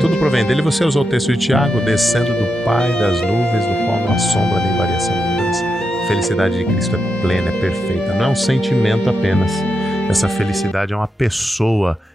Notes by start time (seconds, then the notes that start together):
Already playing: D#2 G3 A#3 G4 A#4 C5
0.09 G4
0.37 G5
0.66 A#4
0.94 G4
1.24 A#3
1.52 A#1 F3 A#3 F4 A#4 D5
1.81 A#3
2.08 F4
2.37 A#4
2.65 F4
2.80 D#5
2.94 F5
3.22 A#4 F5
3.51 F4
3.79 A#3
4.09 A#1 G5
4.37 F2
4.66 F4
4.95 A#4
5.24 F4
5.38 A5
5.52 F5
5.81 A#4 A#5
6.10 F4
6.24 A#4
6.38 A#3
6.67 A#1 G3 A#3 G4 C5 D5
6.96 A#3
7.23 G4
7.54 A#4
7.83 G4
7.98 D5
8.12 G5
8.42 A#4
8.72 G4
9.02 A#3
9.32 D#2 A4
9.63 A#3
9.93 G4
10.24 G4 A#4
10.55 G4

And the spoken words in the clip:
Tudo provém dele. Você usou o texto de Tiago, descendo do Pai das nuvens, do qual não há sombra nem variação de mudança. Felicidade de Cristo é plena, é perfeita. Não é um sentimento apenas. Essa felicidade é uma pessoa